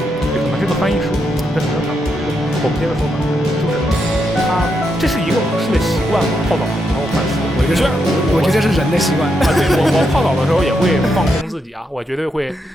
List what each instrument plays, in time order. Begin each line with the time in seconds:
Already playing: distorted electric guitar E2 B2 E3, clean electric guitar B3 A4, string machine D4 B4 E5 B5
0.00 overdriven electric guitar E2 B2 E3 G#3 D4 E4, clean electric guitar D4, soft synth lead B4
0.20 picked electric bass D2, overdriven electric guitar D3 A3 D4 F#4, clean electric guitar F#3, string machine A4 F#5, soft synth lead C#5, kick, ride
0.45 picked electric bass A1, clean electric guitar A4, ride
0.67 clean electric guitar D4, soft synth lead B4, snare, ride
0.90 distorted electric guitar D3 A3 D4, clean electric guitar F#3, kick, ride
1.14 picked electric bass A1, clean electric guitar B3, soft synth lead A4, kick, ride
1.37 clean electric guitar D4, kick, ride
1.60 picked electric bass A1, clean electric guitar A4, snare, ride
1.81 overdriven electric guitar D3 A3 D4 F#4, clean electric guitar D4, ride
2.05 picked electric bass D2, overdriven electric guitar D3 A3 D4 F#4, clean electric guitar F#3, kick, ride
2.29 picked electric bass A1, clean electric guitar A4, ride
2.52 clean electric guitar D4, snare, ride
2.72 distorted electric guitar D3 A3 D4, clean electric guitar F#3, kick, ride
2.98 picked electric bass A1, clean electric guitar B3, kick, ride
3.20 clean electric guitar D4, soft synth lead A4, kick, ride
3.44 picked electric bass A1, clean electric guitar A4, snare, ride
3.67 overdriven electric guitar D3 A3 D4 F#4, clean electric guitar D4, soft synth lead B4, snare
3.80 floor tom
3.88 picked electric bass A1, overdriven electric guitar A2 E3 A3 C#4, string machine E4 E5 G#5 C#6, soft synth lead C#5, kick, crash
3.92 overdriven electric guitar E4, tambourine
4.14 picked electric bass A1, kick, open hi-hat, tambourine
4.36 soft synth lead F#5, snare, open hi-hat, tambourine
4.59 overdriven electric guitar A2 E3 A3 C#4 E4, soft synth lead F#5, kick, open hi-hat, tambourine
4.82 soft synth lead E5, open hi-hat, tambourine
5.04 distorted electric guitar A2 E3 A3, kick, open hi-hat, tambourine
5.28 overdriven electric guitar A2 E3 A3 C#4 E4, picked electric bass A2, snare, open hi-hat, tambourine
5.41 snare
5.51 soft synth lead C#5, open hi-hat
5.70 distorted electric guitar A2, string machine A5, open hi-hat
5.74 picked electric bass A1, overdriven electric guitar A2 E3 A3 C#4 E4, soft synth lead B4, kick, tambourine
5.97 picked electric bass A1, soft synth lead A4, kick, open hi-hat, tambourine
6.20 snare, open hi-hat, tambourine
6.43 overdriven electric guitar A2 E3 A3 C#4 E4, kick, open hi-hat
6.66 open hi-hat, tambourine
6.88 distorted electric guitar A2 E3 A3, kick, open hi-hat, tambourine
7.11 picked electric bass C#2, overdriven electric guitar A2 E3 A3 C#4 E4, snare, open hi-hat, tambourine
7.26 snare
7.36 open hi-hat
7.58 picked electric bass F#1, overdriven electric guitar F#2 C#3 F#3 A3 C#4 F#4, string machine C#5, kick, open hi-hat, tambourine
7.62 string machine F#5
7.82 picked electric bass F#1, soft synth lead B4, kick, open hi-hat, tambourine
8.05 soft synth lead C#5, snare, open hi-hat, tambourine
8.28 overdriven electric guitar F#2 C#3 F#3 A3 C#4 F#4, kick, open hi-hat, tambourine
8.51 soft synth lead G#5, open hi-hat, tambourine
8.71 distorted electric guitar F#2 C#3 F#3, kick, open hi-hat, tambourine
8.96 picked electric bass F#2, overdriven electric guitar F#2 C#3 F#3 A3 C#4 F#4, soft synth lead G#5, snare, open hi-hat, tambourine
9.10 snare
9.20 open hi-hat
9.42 picked electric bass F#1, overdriven electric guitar F#2 C#3 F#3 A3 C#4 F#4, soft synth lead F#5, string machine B5, kick, open hi-hat, tambourine
9.66 picked electric bass F#1, kick, open hi-hat, tambourine
9.91 snare, open hi-hat, tambourine
10.12 overdriven electric guitar F#2 C#3 F#3 A3 C#4 F#4, kick, open hi-hat, tambourine
10.37 open hi-hat, tambourine
10.57 distorted electric guitar F#2 C#3 F#3, soft synth lead C#5, kick, open hi-hat, tambourine
10.80 picked electric bass B1, overdriven electric guitar F#2 C#3 F#3 A3 C#4, snare, open hi-hat, tambourine
10.85 overdriven electric guitar F#4
11.03 soft synth lead D5, open hi-hat, tambourine
11.25 picked electric bass E1, overdriven electric guitar E2 B2, clean electric guitar B3, string machine D4 E5 B5, soft synth lead E5, kick, tambourine, crash
11.29 overdriven electric guitar E3 G#3 D4 E4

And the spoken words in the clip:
也可能是个翻译失误，啊这很正常嘛，对不对？我们接着说刚才那个，就是他这是一个武士的习惯嘛，泡澡的时候反思。我这是虽然我我我觉得这是人的习惯。啊，对我我泡澡的时候也会放空自己啊，我绝对会，